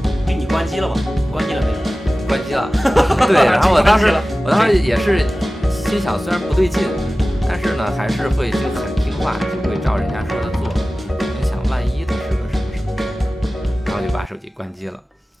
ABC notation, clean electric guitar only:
X:1
M:4/4
L:1/16
Q:1/4=135
K:D#m
V:1 name="Clean electric guitar"
z4 [FGc] z6 z [FGc] z3 | z4 [FAc] z6 z [FAc] z3 | z4 [FGc] z6 z [FGc] z3 | z4 [FAc] z6 z [FAc] z3 |
z4 [FGc] z6 z [FGc] z3 | z4 [FAc] z6 z [FAc] z3 | z4 [FAc] z6 z [FAc] z [FAc]2 | z4 [FAc] z6 z [FAc] z3 |]